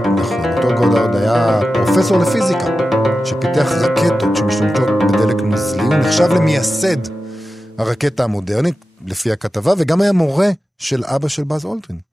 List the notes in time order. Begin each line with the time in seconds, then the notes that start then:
0.04 G2
0.17 A#2
0.31 A#3
0.44 E3
0.57 C3
0.69 A#2
0.82 G2
0.96 A#2
1.35 E3
1.48 C3
1.61 C3
1.75 A#2
1.87 G2
2.01 A#2
2.13 A2
2.27 C3
2.40 C4
2.53 F3
2.66 E3
2.79 C3
2.92 A2
3.05 C3
3.44 F3
3.57 E3
3.71 E3
3.83 C3
3.96 A2
4.09 C3
4.22 G2
4.35 G#2
4.49 G#3
4.62 D#3
4.74 C3
4.88 G#2
5.00 G2
5.13 G#2
5.52 C3
5.79 G#2
5.91 D#3
6.04 D#3
6.17 C3
6.31 A2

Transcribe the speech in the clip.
נכון, אותו גודארד היה פרופסור לפיזיקה, שפיתח רקטות שמשתמשות בדלק נוזלי, הוא נחשב למייסד הרקטה המודרנית, לפי הכתבה, וגם היה מורה של אבא של באז אולדרין.